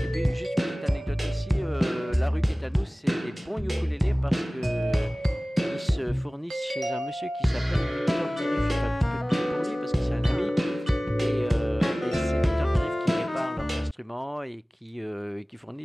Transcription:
0.00 0.32 B1 medium
0.00 0.14 A4 medium
0.14 0.46 B4 medium
0.25 kick medium
0.25 shaker soft
0.45 0.89 C#5 medium
0.57 snare loud
0.57 closed hi-hat medium
0.86 2.40 D5 medium
0.86 kick medium
0.86 shaker soft
1.07 1.40 A1 medium
1.19 closed hi-hat loud
1.50 1.74 C#2 medium
1.50 kick medium
1.50 shaker medium
1.81 snare loud
1.81 closed hi-hat medium
2.13 2.74 D2 medium
2.13 shaker medium
2.44 kick loud
2.44 closed hi-hat medium
2.75 kick medium
2.75 shaker medium
3.07 snare loud
3.07 closed hi-hat medium
3.37 closed hi-hat soft
3.37 shaker soft
3.57 3.89 D2 medium
3.70 closed hi-hat medium
4.00 4.24 C2 medium
4.00 kick medium
4.00 shaker medium
4.31 snare loud
4.31 closed hi-hat medium
4.63 5.10 A#1 loud
4.63 4.95 D#5 loud
4.63 shaker medium
4.94 5.26 C#5 loud
4.94 kick loud
4.94 closed hi-hat medium
5.25 5.54 C5 medium
5.25 kick medium
5.25 shaker medium
5.56 5.86 C#5 medium
5.56 snare loud
5.56 closed hi-hat medium
5.86 kick medium
5.86 shaker soft
6.07 6.16 C2 medium
6.50 6.70 C5 medium
6.70 6.82 C#5 medium
6.82 7.40 F5 medium
7.44 7.82 B1 loud
7.44 kick loud
7.44 crash medium
7.74 8.21 D4 medium
7.74 8.22 F#4 medium
7.74 8.22 A4 medium
7.74 8.22 B4 medium
7.74 8.23 C#5 medium
7.74 kick medium
7.74 shaker soft
8.07 8.41 E4 loud
8.07 snare loud
8.07 closed hi-hat medium
8.36 8.61 D4 medium
8.36 8.73 D4 loud
8.36 8.61 F#4 medium
8.36 8.62 A4 medium
8.36 8.62 B4 medium
8.36 8.63 C#5 medium
8.36 shaker soft
8.57 8.90 A1 medium
8.70 9.01 C#4 loud
8.70 closed hi-hat medium
9.01 9.25 B1 medium
9.01 9.23 A#3 medium
9.01 kick medium
9.01 shaker medium
9.22 10.14 B3 medium
9.30 10.20 D4 medium
9.30 10.20 F#4 medium
9.30 10.21 A4 medium
9.30 10.21 B4 medium
9.30 10.21 C#5 medium
9.30 snare loud
9.30 closed hi-hat medium
9.64 shaker medium
9.94 10.32 B1 medium
9.94 kick loud
9.94 closed hi-hat medium
10.24 10.71 D4 medium
10.24 10.72 F#4 medium
10.24 10.72 A4 medium
10.24 10.72 B4 medium
10.24 10.73 C#5 loud
10.24 kick medium
10.24 shaker soft
10.57 snare loud
10.57 closed hi-hat medium
10.86 11.76 D4 medium
10.86 11.76 F#4 medium
10.86 11.77 A4 medium
10.86 11.77 B4 medium
10.86 11.77 C#5 medium
10.86 kick medium
10.86 shaker soft
11.07 11.40 A1 medium
11.19 closed hi-hat medium
11.50 11.74 C#2 medium
11.50 kick medium
11.50 closed hi-hat medium
11.50 shaker medium
11.80 11.91 C#4 medium
11.80 12.28 E4 medium
11.80 12.11 F4 medium
11.80 12.12 A4 medium
11.80 12.13 C5 medium
11.80 12.13 D5 medium
11.80 snare loud
11.80 closed hi-hat medium
12.02 12.15 B3 medium
12.12 12.75 D2 loud
12.12 12.46 C4 medium
12.12 13.14 F4 medium
12.12 13.15 A4 medium
12.12 13.15 C5 medium
12.12 13.15 D5 medium
12.12 13.14 E5 medium
12.12 snare soft
12.12 shaker medium
12.44 12.66 E4 loud
12.44 kick loud
12.44 closed hi-hat medium
12.64 12.77 G4 loud
12.75 13.07 F4 loud
12.75 kick medium
12.75 shaker soft
13.07 13.29 E4 loud
13.07 snare loud
13.07 closed hi-hat medium
13.27 13.58 D#4 medium
13.37 shaker soft
13.57 13.90 D2 medium
13.57 13.87 D4 medium
13.69 closed hi-hat medium

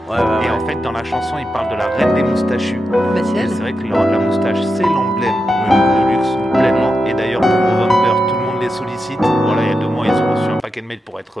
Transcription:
0.00 0.14 E2 soft
0.00 0.15 E3 soft
0.00 0.16 B3 soft
0.00 0.17 G4 soft
0.00 0.23 E5 medium
0.15 1.97 E2 soft
0.15 1.98 E3 soft
0.15 1.98 B3 soft
0.15 1.99 G4 soft
0.15 1.13 B4 medium
1.12 1.59 F#5 medium
1.57 1.81 E5 soft
1.79 2.03 C5 medium
1.98 2.88 F#2 soft
1.98 2.90 A3 soft
1.98 2.90 B3 soft
1.98 2.94 D#5 medium
2.02 2.92 F#4 soft
2.89 3.91 F#2 soft
2.89 3.92 A3 soft
2.89 3.92 B3 soft
2.93 3.93 F#4 soft
2.93 3.96 B4 medium
3.91 5.65 G2 soft
3.91 5.66 G3 soft
3.91 5.67 B3 soft
3.91 5.67 E4 soft
3.95 4.85 E5 medium
4.84 5.28 B5 medium
5.26 5.49 A5 medium
5.48 5.71 F#5 medium
5.68 6.49 C2 medium
5.68 6.51 G3 soft
5.68 6.52 C4 soft
5.68 6.53 E4 soft
5.68 6.55 G5 medium
6.51 7.39 C2 soft
6.51 7.40 G3 soft
6.51 7.40 C4 soft
6.51 7.41 E4 soft
6.51 7.43 E5 medium
7.39 9.17 A1 medium
7.39 9.19 F#3 soft
7.39 9.20 C4 soft
7.39 9.20 F#4 soft
7.39 7.92 F#5 medium
7.90 9.24 B5 medium
9.19 10.04 A1 medium
9.19 10.05 D#3 soft
9.19 10.06 B3 soft
9.19 10.06 F#4 soft
9.19 10.09 A5 medium
10.05 10.60 A1 medium
10.05 10.60 D#3 soft
10.05 10.60 B3 soft
10.05 10.60 F#4 soft
10.05 10.60 F#5 medium

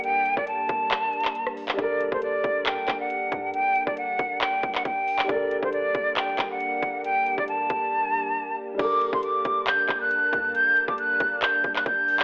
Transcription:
0.00 0.15 A#1 loud
0.00 1.72 G3 medium
0.00 5.25 G3 medium
0.00 5.25 A#3 medium
0.00 1.74 D4 medium
0.00 1.75 D4 medium
0.00 1.76 A4 medium
0.00 1.77 A#4 medium
0.00 0.35 G5 loud
0.00 7.00 A5 medium
0.00 closed hi-hat medium
0.26 closed hi-hat medium
0.37 0.60 G1 loud
0.37 0.45 D5 medium
0.37 kick medium
0.47 1.49 A5 medium
0.47 closed hi-hat medium
0.59 0.69 A1 medium
0.69 0.90 G1 loud
0.69 kick loud
0.69 closed hi-hat medium
0.91 clap loud
0.91 closed hi-hat medium
1.13 closed hi-hat soft
1.20 closed hi-hat medium
1.25 clap medium
1.25 closed hi-hat medium
1.35 closed hi-hat medium
1.47 cross-stick medium
1.57 open hi-hat medium
1.68 clap medium
1.74 5.23 G3 medium
1.74 5.24 D4 medium
1.79 2.11 G1 loud
1.79 5.26 D4 medium
1.79 5.26 A4 medium
1.79 2.11 D5 loud
1.79 kick loud
1.79 closed hi-hat medium
1.84 5.28 A#4 medium
2.01 closed hi-hat medium
2.12 2.43 A#1 loud
2.12 2.21 C5 medium
2.12 kick medium
2.22 2.64 D5 medium
2.22 closed hi-hat medium
2.44 2.68 G1 loud
2.44 kick medium
2.44 closed hi-hat medium
2.66 2.79 G2 loud
2.66 2.98 G5 medium
2.66 clap loud
2.66 closed hi-hat medium
2.78 2.88 G1 loud
2.88 3.30 G1 loud
2.88 kick medium
2.88 clap medium
2.88 closed hi-hat medium
3.00 3.51 F#5 medium
3.10 closed hi-hat medium
3.32 3.55 G2 loud
3.32 kick loud
3.32 closed hi-hat medium
3.54 3.65 A1 loud
3.54 3.85 G5 loud
3.54 closed hi-hat medium
3.76 closed hi-hat medium
3.87 4.18 G1 loud
3.87 3.95 D5 medium
3.87 kick medium
3.97 4.39 F#5 medium
3.97 closed hi-hat medium
4.19 4.41 G1 loud
4.19 kick loud
4.19 closed hi-hat medium
4.41 4.73 G5 medium
4.41 clap loud
4.41 closed hi-hat medium
4.63 4.84 G1 loud
4.63 kick loud
4.63 closed hi-hat medium
4.75 4.83 F#5 medium
4.75 clap medium
4.85 5.27 G1 loud
4.85 5.26 G5 medium
4.85 kick loud
4.85 closed hi-hat medium
5.08 open hi-hat medium
5.19 clap loud
5.24 8.73 G3 medium
5.24 8.75 D4 medium
5.29 5.61 G1 loud
5.29 8.76 G3 medium
5.29 8.76 A#3 loud
5.29 8.76 D4 medium
5.29 8.76 A4 medium
5.29 5.61 D5 medium
5.29 kick loud
5.29 closed hi-hat medium
5.34 8.78 A#4 medium
5.51 closed hi-hat medium
5.63 5.93 G1 loud
5.63 5.71 C5 medium
5.63 kick medium
5.73 6.14 D5 medium
5.73 closed hi-hat medium
5.94 6.37 A#1 loud
5.94 kick loud
5.94 closed hi-hat medium
6.17 6.48 G5 medium
6.17 clap loud
6.17 closed hi-hat medium
6.38 6.60 G1 loud
6.38 kick medium
6.38 clap medium
6.38 closed hi-hat medium
6.51 7.01 F#5 medium
6.60 closed hi-hat medium
6.82 7.06 G1 loud
6.82 kick loud
6.82 closed hi-hat medium
7.04 7.15 A#1 loud
7.04 8.78 G4 medium
7.04 7.36 G5 loud
7.04 closed hi-hat medium
7.26 closed hi-hat medium
7.38 7.61 G1 loud
7.38 7.46 D5 medium
7.38 kick medium
7.48 8.56 A5 loud
7.48 closed hi-hat medium
7.60 7.69 A1 loud
7.70 7.91 G1 loud
7.70 kick loud
7.70 closed hi-hat medium
8.75 12.23 G3 medium
8.75 12.23 D4 medium
8.79 9.12 G1 loud
8.79 12.23 G3 medium
8.79 12.23 A#3 loud
8.79 12.23 D4 medium
8.79 12.23 A4 medium
8.79 12.23 A5 medium
8.79 9.11 D6 loud
8.79 kick loud
8.79 closed hi-hat medium
8.79 crash loud
8.84 12.23 A#4 medium
9.01 closed hi-hat medium
9.13 9.44 A#1 loud
9.13 9.21 C6 medium
9.13 kick medium
9.23 9.65 D6 medium
9.23 closed hi-hat medium
9.45 9.69 G1 loud
9.45 kick loud
9.45 closed hi-hat medium
9.67 9.80 G2 loud
9.67 9.99 G6 medium
9.67 clap loud
9.67 closed hi-hat medium
9.79 9.88 G1 loud
9.89 10.31 G1 loud
9.89 kick loud
9.89 clap medium
9.89 closed hi-hat medium
10.01 10.51 F#6 medium
10.11 closed hi-hat medium
10.33 10.56 G2 loud
10.33 kick loud
10.33 closed hi-hat medium
10.55 10.66 A1 loud
10.55 10.86 G6 loud
10.55 closed hi-hat medium
10.77 closed hi-hat medium
10.88 11.19 G1 loud
10.88 10.96 D6 medium
10.88 kick medium
10.98 11.40 F#6 loud
10.98 closed hi-hat medium
11.20 11.41 G1 loud
11.20 kick loud
11.20 closed hi-hat medium
11.42 11.74 G6 medium
11.42 clap loud
11.42 closed hi-hat medium
11.64 11.85 G1 loud
11.64 kick loud
11.64 closed hi-hat medium
11.76 11.84 F#6 medium
11.76 clap medium
11.86 12.23 G1 loud
11.86 12.23 G6 medium
11.86 kick loud
11.86 closed hi-hat medium
12.08 open hi-hat medium
12.19 clap loud

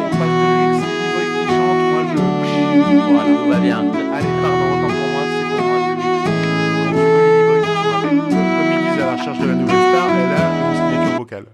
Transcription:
0.00 0.13 G#3 soft
0.00 0.13 C#4 soft
0.00 0.11 E4 medium
0.00 0.14 E4 loud
0.12 0.80 E2 medium
0.12 0.81 B2 medium
0.12 0.79 E3 medium
0.12 0.80 B3 medium
0.12 0.81 E4 medium
0.12 0.81 F#4 loud
0.12 0.83 F#4 medium
0.80 1.47 E3 medium
0.80 1.48 B3 medium
0.80 1.49 E4 medium
0.80 1.51 F#4 medium
0.80 1.50 G#4 loud
1.48 2.17 E3 medium
1.48 2.17 B3 medium
1.48 2.18 E4 medium
1.48 2.17 F#4 loud
1.48 2.18 F#4 medium
2.15 2.85 D3 medium
2.15 2.84 F#3 loud
2.15 2.85 A3 medium
2.15 3.95 D4 loud
2.15 2.87 F#4 medium
2.85 3.25 F#3 medium
2.85 3.26 A3 medium
2.85 3.23 F#4 medium
3.24 3.53 A3 soft
3.24 3.53 F#4 medium
3.53 3.93 F#3 medium
3.53 3.94 A3 medium
3.53 3.92 F#4 medium
3.93 4.21 A3 soft
3.93 4.21 C#4 medium
3.93 4.20 E4 medium
3.93 4.21 F#4 soft
4.20 4.89 E2 medium
4.20 4.89 B2 medium
4.20 4.88 E3 medium
4.20 4.88 B3 medium
4.20 4.90 E4 medium
4.20 4.91 F#4 loud
4.20 4.90 F#4 loud
4.88 5.57 E3 medium
4.88 5.57 B3 medium
4.88 5.58 E4 medium
4.88 5.59 F#4 medium
4.88 5.60 G#4 loud
5.57 6.25 E3 medium
5.57 6.26 B3 medium
5.57 6.26 E4 medium
5.57 5.98 F#4 loud
5.57 6.27 F#4 medium
5.98 6.27 F#4 loud
6.25 6.94 A2 medium
6.25 6.93 E3 medium
6.25 6.95 G#3 medium
6.25 6.94 C#4 loud
6.25 6.96 E4 medium
6.25 6.94 G#4 loud
6.94 7.62 E3 medium
6.94 7.64 C#4 medium
6.94 7.65 E4 medium
6.94 7.65 A4 loud
7.62 8.31 E3 medium
7.62 8.31 G#3 medium
7.62 8.32 E4 medium
7.62 8.06 G#4 loud
8.04 8.33 D4 loud
8.30 8.99 E2 medium
8.30 9.02 E3 medium
8.30 8.98 F#3 medium
8.30 9.00 B3 medium
8.30 9.40 E4 loud
8.30 9.01 E4 loud
8.30 9.00 F#4 medium
8.99 9.40 F#3 medium
8.99 9.40 B3 medium
8.99 9.38 E4 medium
8.99 9.39 F#4 medium
9.39 9.66 F#3 medium
9.39 9.67 B3 medium
9.39 9.68 E4 medium
9.39 9.68 F#4 medium
9.67 10.08 F#3 medium
9.67 10.08 B3 medium
9.67 10.06 E4 medium
9.67 10.10 F#4 loud
9.67 10.07 F#4 medium
10.08 10.37 F#3 soft
10.08 10.37 B3 soft
10.08 10.36 E4 medium
10.08 11.19 E4 loud
10.08 10.37 F#4 soft
10.36 11.05 E2 medium
10.36 11.06 E3 medium
10.36 11.03 G#3 medium
10.36 11.06 B3 loud
10.36 11.05 D4 medium
10.36 11.06 E4 medium
11.04 11.19 G#3 medium
11.04 11.19 B3 medium
11.04 11.19 D4 medium
11.04 11.19 E4 medium

